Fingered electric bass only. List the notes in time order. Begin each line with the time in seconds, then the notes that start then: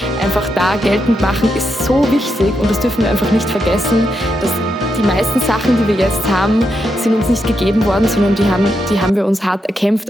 0.00 B1
0.23 C2
0.59 G1
0.82 C2
1.21 A#1
1.43 C2
1.80 D2
2.41 D#2
2.52 B1
2.64 C2
3.00 C2
3.23 D#2
3.61 F2
3.85 C2
4.21 D#2
4.45 F2
4.81 B1
5.04 C2
5.41 C2
5.64 D#2
6.02 A1
6.24 C2
6.62 D2
7.22 D#2
7.33 A1
7.45 A#1
7.82 F2
8.04 G#1
8.41 A#1
8.65 F1
9.02 A#1